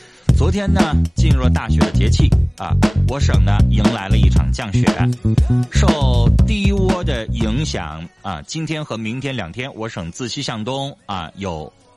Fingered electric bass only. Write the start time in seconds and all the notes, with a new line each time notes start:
0.29 E1
0.68 E2
0.81 muted fingered electric bass stroke
0.93 E2
1.18 B1
1.31 muted fingered electric bass stroke
1.44 E2
1.69 D#2
1.94 B1
2.07 E1
2.19 F#1
2.32 E1
2.70 F#1
2.96 F#1
3.21 E1
3.34 G#1
3.59 B1
4.10 B1
4.74 B2
4.87 muted fingered electric bass stroke
5.00 B2
5.25 A2
5.38 muted fingered electric bass stroke
5.50 B2
5.75 C#2
6.01 B1
6.14 G#1
6.26 A1
6.39 B1
6.78 A1
7.03 B1
7.28 B1
7.41 A1
7.66 C#2
8.18 A1